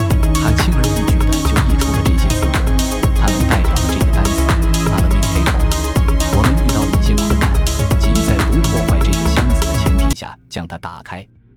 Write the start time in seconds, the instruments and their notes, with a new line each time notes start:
Already playing: digital synth lead E3, analog synth lead E4
0.10 analog synth bass C#2, digital synth lead D#3, analog synth pad D#3 C#4 D#4, synth pluck C#4 C#5, analog synth lead D#4, string section D#5 C#6, kick, mid tom, shaker
0.23 synth pluck G#4 G#5, cross-stick, shaker
0.35 synth pluck C#5 C#6, open hi-hat, shaker
0.47 analog synth bass C#2, synth pluck C#4 C#5, mid tom, shaker
0.59 synth pluck D#4 D#5, kick, cross-stick, clap, shaker
0.72 analog synth bass G#1, synth pluck G#4 G#5, shaker
0.84 synth pluck G#4 G#5, cross-stick, mid tom, open hi-hat, shaker
0.96 synth pluck G#4 G#5, shaker
1.08 analog synth bass C#2, synth pluck C#4 C#5, kick, shaker
1.20 synth pluck C#5 C#6, cross-stick, mid tom, shaker
1.32 synth pluck C#4 C#5, open hi-hat, shaker
1.45 analog synth bass C#2, synth pluck D#4 D#5, cross-stick, shaker
1.57 digital synth lead C#3, analog synth pad E3 C#4 D#4, analog synth lead C#4, synth pluck D#4 D#5, kick, clap, mid tom, shaker
1.69 analog synth bass C#2, synth pluck G#4 G#5, shaker
1.81 analog synth pad E3 C#4 D#4, synth pluck D#4 D#5, cross-stick, open hi-hat, shaker
1.94 synth pluck G#4 G#5, mid tom, shaker
2.06 analog synth bass C#2, digital synth lead C3, analog synth pad E3 D#4 E4, analog synth lead C4, synth pluck C#5 C#6, kick, cross-stick, shaker
2.18 synth pluck C#4 C#5, shaker
2.30 synth pluck D#4 D#5, mid tom, open hi-hat, shaker
2.42 analog synth bass C#2, synth pluck D#4 D#5, cross-stick, shaker
2.54 synth pluck D#5, kick, clap, shaker
2.67 analog synth bass G#1, synth pluck G#4 G#5, cross-stick, mid tom, shaker
2.79 synth pluck D#4 D#5, open hi-hat, shaker
2.91 synth pluck G#4 G#5, shaker
3.03 analog synth bass C#2, digital synth lead C3, analog synth lead C4, synth pluck C#5 C#6, kick, cross-stick, mid tom, shaker
3.16 synth pluck G#4 G#5, shaker
3.28 analog synth pad E3 D#4 E4, synth pluck D#4 D#5, cross-stick, open hi-hat, shaker
3.40 analog synth bass C#2, synth pluck D#4 D#5, mid tom, shaker
3.52 synth pluck E4 E5, kick, clap, shaker
3.64 analog synth bass C#2, synth pluck E4 E5, cross-stick, shaker
3.76 synth pluck D#4 D#5, mid tom, open hi-hat, shaker
3.89 synth pluck G#4 G#5, cross-stick, shaker
4.01 analog synth bass C#2, digital synth lead E3, analog synth pad E3 C#4 D#5, synth pluck C#4 C#5, analog synth lead E4, string section C6, kick, shaker
4.13 synth pluck G#4 G#5, mid tom, shaker
4.25 synth pluck C#5 C#6, cross-stick, open hi-hat, shaker
4.38 analog synth bass C#2, synth pluck C#4 C#5, shaker
4.50 synth pluck D#4 D#5, kick, cross-stick, clap, mid tom, shaker
4.62 analog synth bass G#1, synth pluck G#4 G#5, shaker
4.74 synth pluck G#4 G#5, open hi-hat, shaker
4.86 synth pluck G#4 G#5, cross-stick, mid tom, shaker
4.98 analog synth bass C#2, synth pluck C#4 C#5, kick, shaker
5.11 synth pluck C#5 C#6, cross-stick, shaker
5.23 synth pluck C#4 C#5, mid tom, open hi-hat, shaker
5.35 analog synth bass C#2, synth pluck D#4 D#5, shaker
5.47 digital synth lead D#3, analog synth pad E3 C#4 D#4, analog synth lead D#4, synth pluck D#5, kick, cross-stick, clap, shaker
5.59 analog synth bass C#2, synth pluck G#4 G#5, mid tom, shaker
5.71 analog synth pad E3 C#4 D#4, synth pluck D#4 D#5, cross-stick, open hi-hat, shaker
5.84 synth pluck G#4 G#5, shaker
5.96 analog synth bass C#2, digital synth lead C#3, analog synth pad E3 C#4 D#4, analog synth lead C#4, synth pluck C#5 C#6, kick, mid tom, shaker
6.08 synth pluck C#4 C#5, cross-stick, shaker
6.20 synth pluck D#4 D#5, open hi-hat, shaker
6.33 analog synth bass C#2, synth pluck D#4 D#5, cross-stick, mid tom, shaker
6.45 synth pluck D#4 D#5, kick, clap, shaker
6.57 analog synth bass G#1, synth pluck G#4 G#5, shaker
6.69 synth pluck D#4 D#5, cross-stick, mid tom, open hi-hat, shaker
6.82 synth pluck G#4 G#5, shaker
6.93 analog synth bass C#2, digital synth lead G#2, analog synth lead G#3, synth pluck C#5 C#6, kick, cross-stick, shaker
7.06 synth pluck G#4 G#5, mid tom, shaker
7.18 synth pluck E4 E5, open hi-hat, shaker
7.30 analog synth bass C#2, synth pluck E4 E5, cross-stick, shaker
7.42 synth pluck C#4 C#5, kick, clap, mid tom, shaker
7.55 analog synth bass C#2, synth pluck D#5 D#6, cross-stick, shaker
7.67 synth pluck E4 E5, open hi-hat, shaker
7.79 synth pluck C#4 C#5, mid tom, shaker
7.91 analog synth bass C#2, digital synth lead E3, analog synth pad E3 A3 C#4, synth pluck C#4 C#5, analog synth lead E4, string section A4 E5 C#6, kick, mid tom, shaker
8.03 synth pluck C#5 C#6, cross-stick, shaker
8.15 synth pluck E5 E6, open hi-hat, shaker
8.28 analog synth bass C#2, synth pluck C#4 C#5, mid tom, shaker
8.40 synth pluck E4 E5, kick, cross-stick, clap, shaker
8.52 analog synth bass G#1, synth pluck C#5 C#6, shaker
8.64 synth pluck C#5 C#6, cross-stick, mid tom, open hi-hat, shaker
8.77 synth pluck C#5 C#6, shaker
8.89 analog synth bass C#2, synth pluck C#4 C#5, kick, shaker
9.01 synth pluck E5 E6, cross-stick, mid tom, shaker
9.13 synth pluck C#4 C#5, open hi-hat, shaker
9.25 analog synth bass C#2, synth pluck E4 E5, cross-stick, shaker
9.37 digital synth lead E3, analog synth pad E3 A3 C#4, analog synth lead E4, synth pluck E4 E5, kick, clap, mid tom, shaker
9.50 analog synth bass C#2, synth pluck C#5 C#6, shaker
9.62 analog synth pad E3 A3 C#4, synth pluck E4 E5, cross-stick, open hi-hat, shaker
9.74 synth pluck C#5 C#6, mid tom, shaker
9.86 analog synth bass C#2, digital synth lead C#3, analog synth pad E3 A3 C#4, analog synth lead C#4, synth pluck E5 E6, kick, cross-stick, shaker
9.99 synth pluck C#4 C#5, shaker